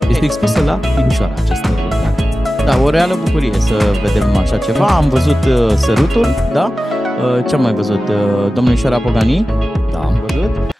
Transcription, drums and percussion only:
0.02 kick, closed hi-hat
0.29 open hi-hat
0.56 kick, snare, clap, closed hi-hat
0.83 open hi-hat
1.10 kick, closed hi-hat
1.37 open hi-hat
1.64 kick, snare, clap, closed hi-hat
1.91 open hi-hat
2.19 kick, closed hi-hat, shaker
2.32 shaker
2.45 open hi-hat, shaker
2.59 shaker
2.72 kick, snare, clap, closed hi-hat, shaker
2.86 shaker
3.00 open hi-hat, shaker
3.13 shaker
3.27 kick, closed hi-hat, shaker
3.40 shaker
3.53 open hi-hat, shaker
3.68 shaker
3.81 kick, snare, clap, closed hi-hat, shaker
3.94 shaker
4.08 open hi-hat, shaker
4.21 shaker
4.35 kick, closed hi-hat, shaker
4.48 shaker
4.62 open hi-hat, shaker
4.75 shaker
4.89 kick, snare, clap, closed hi-hat, shaker
5.02 shaker
5.16 open hi-hat, shaker
5.29 shaker
5.43 kick, closed hi-hat, shaker
5.57 shaker
5.70 open hi-hat, shaker
5.84 shaker
5.97 kick, snare, clap, closed hi-hat, shaker
6.10 shaker
6.24 open hi-hat, shaker
6.38 shaker
8.67 kick
9.21 finger snap, kick
9.75 kick
10.29 finger snap, kick

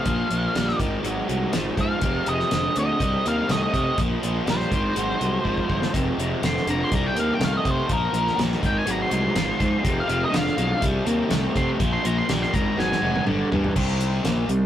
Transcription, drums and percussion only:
0.06 kick, closed hi-hat
0.31 closed hi-hat
0.55 snare, closed hi-hat
0.68 snare
0.80 kick, closed hi-hat
1.04 closed hi-hat
1.29 closed hi-hat
1.53 snare, closed hi-hat
1.77 kick, closed hi-hat
2.01 kick, closed hi-hat
2.26 closed hi-hat
2.40 snare
2.51 snare, closed hi-hat
2.76 closed hi-hat
3.00 kick, closed hi-hat
3.26 closed hi-hat
3.49 snare, closed hi-hat
3.74 kick, closed hi-hat
3.98 kick, closed hi-hat
4.23 closed hi-hat
4.47 snare, closed hi-hat
4.60 snare
4.72 kick, closed hi-hat
4.96 closed hi-hat
5.21 closed hi-hat
5.45 kick
5.57 kick
5.70 kick
5.82 snare
5.94 kick, closed hi-hat
6.20 closed hi-hat
6.43 snare, closed hi-hat
6.57 snare
6.67 closed hi-hat
6.92 kick, closed hi-hat
7.16 closed hi-hat
7.41 snare, closed hi-hat
7.65 kick, closed hi-hat
7.89 kick, closed hi-hat
8.14 closed hi-hat
8.27 snare
8.39 snare, closed hi-hat
8.52 snare
8.63 kick, closed hi-hat
8.87 closed hi-hat
9.11 closed hi-hat
9.36 snare, closed hi-hat
9.60 kick, closed hi-hat
9.85 kick, closed hi-hat
10.09 closed hi-hat
10.34 snare, closed hi-hat
10.47 snare
10.58 closed hi-hat
10.82 kick, closed hi-hat
11.07 closed hi-hat
11.31 snare, closed hi-hat
11.56 kick, closed hi-hat
11.80 kick, closed hi-hat
12.05 closed hi-hat
12.29 snare, closed hi-hat
12.43 snare
12.54 kick, closed hi-hat
12.79 snare
12.92 snare
13.16 high tom
13.27 mid tom
13.52 floor tom
13.64 floor tom
13.76 kick, crash
14.00 closed hi-hat
14.25 snare, closed hi-hat
14.49 closed hi-hat

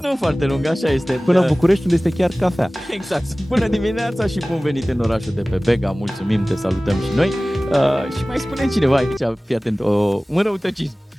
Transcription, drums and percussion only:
0.23 kick, closed hi-hat
0.65 closed hi-hat
0.88 kick, closed hi-hat
1.07 cross-stick, closed hi-hat
1.48 kick, cross-stick, closed hi-hat
1.71 closed hi-hat
1.90 closed hi-hat
2.31 closed hi-hat
2.74 cross-stick, closed hi-hat
3.00 cross-stick
3.14 closed hi-hat
3.38 closed hi-hat
3.57 kick, closed hi-hat
3.99 closed hi-hat
4.22 kick, closed hi-hat
4.41 cross-stick, closed hi-hat
4.82 kick, closed hi-hat
5.04 kick, closed hi-hat
5.23 closed hi-hat
5.46 kick
5.65 closed hi-hat
6.08 cross-stick, closed hi-hat
6.33 cross-stick
6.47 closed hi-hat
6.71 kick, closed hi-hat
6.90 kick, closed hi-hat, crash
7.32 closed hi-hat
7.55 kick, closed hi-hat
7.74 cross-stick, closed hi-hat
8.15 kick, cross-stick, closed hi-hat
8.37 closed hi-hat
8.57 closed hi-hat
8.98 closed hi-hat

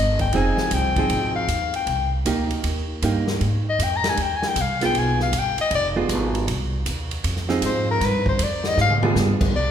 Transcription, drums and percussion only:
0.19 kick, ride
0.33 kick, ride
0.57 snare
0.71 kick, hi-hat pedal, ride
0.96 kick, ride
1.10 kick, ride
1.48 kick, hi-hat pedal, ride
1.74 ride
1.87 kick, ride
2.25 kick, hi-hat pedal, ride
2.51 ride
2.64 kick, ride
3.02 kick, hi-hat pedal, ride
3.27 snare
3.41 kick, ride
3.79 kick, hi-hat pedal, ride
4.04 snare, ride
4.17 kick, ride
4.42 snare
4.56 kick, hi-hat pedal, ride
4.81 snare, ride
4.94 kick, ride
5.20 snare
5.32 kick, hi-hat pedal, ride
5.58 ride
5.71 kick, ride
6.09 kick, hi-hat pedal, ride
6.35 ride
6.48 kick, ride
6.86 kick, hi-hat pedal, ride
7.11 ride
7.24 kick, ride
7.36 snare
7.49 snare
7.62 kick, hi-hat pedal, ride
8.01 kick, snare, ride
8.26 kick
8.39 kick, hi-hat pedal, ride
8.64 snare
8.78 snare
8.90 high tom
9.03 high tom
9.16 snare, hi-hat pedal
9.41 kick, crash
9.54 kick

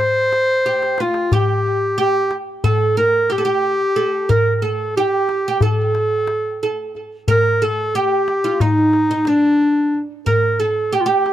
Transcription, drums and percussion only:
0.01 darbuka tek
0.33 darbuka tek
0.66 darbuka tek
0.83 darbuka ka
0.98 darbuka tek
1.14 darbuka ka
1.32 darbuka dum
1.66 darbuka ka
2.31 darbuka tek
2.64 darbuka dum
3.30 darbuka tek
3.96 darbuka ka
4.30 darbuka dum
5.29 darbuka tek
5.61 darbuka dum
5.95 darbuka tek
6.27 darbuka tek
6.95 darbuka ka
7.28 darbuka dum
7.62 darbuka ka
8.28 darbuka tek
8.60 darbuka dum
8.93 darbuka tek
9.25 darbuka tek
9.93 darbuka ka
10.27 darbuka dum
11.26 darbuka tek

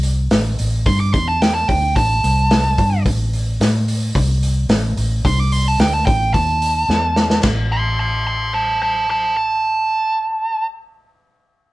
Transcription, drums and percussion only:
0.03 open hi-hat
0.31 snare, open hi-hat
0.59 open hi-hat
0.86 kick, open hi-hat
1.14 kick, open hi-hat
1.42 snare, open hi-hat
1.69 kick, open hi-hat
1.96 kick, open hi-hat
2.24 open hi-hat
2.51 snare, open hi-hat
2.78 kick, open hi-hat
3.06 kick, open hi-hat
3.33 open hi-hat
3.61 snare, open hi-hat
3.88 open hi-hat
4.15 kick, open hi-hat
4.43 open hi-hat
4.69 snare, open hi-hat
4.97 open hi-hat
5.25 kick, open hi-hat
5.52 open hi-hat
5.80 snare, open hi-hat
6.07 kick, open hi-hat
6.34 kick, open hi-hat
6.62 open hi-hat
6.90 snare
7.16 snare
7.30 snare
7.43 kick, snare, ride bell

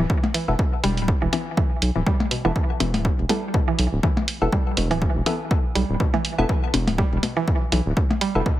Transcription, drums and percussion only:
0.10 kick
0.24 percussion blips
0.34 open hi-hat
0.59 kick
0.84 open hi-hat
0.97 open hi-hat
1.08 kick
1.33 open hi-hat, percussion blips
1.57 kick
1.82 open hi-hat
2.07 kick
2.20 percussion blips
2.31 open hi-hat
2.56 kick
2.80 open hi-hat, percussion blips
2.94 open hi-hat, percussion blips
3.05 kick
3.29 open hi-hat, percussion blips
3.54 kick
3.79 open hi-hat
4.03 kick
4.17 percussion blips
4.28 open hi-hat
4.52 kick
4.77 open hi-hat
4.91 open hi-hat
5.02 kick
5.26 open hi-hat, percussion blips
5.51 kick
5.75 open hi-hat
6.00 kick
6.14 percussion blips
6.25 open hi-hat
6.49 kick
6.74 open hi-hat, percussion blips
6.88 open hi-hat, percussion blips
6.98 kick
7.23 open hi-hat, percussion blips
7.48 kick
7.72 open hi-hat
7.97 kick
8.11 percussion blips
8.21 open hi-hat
8.46 kick

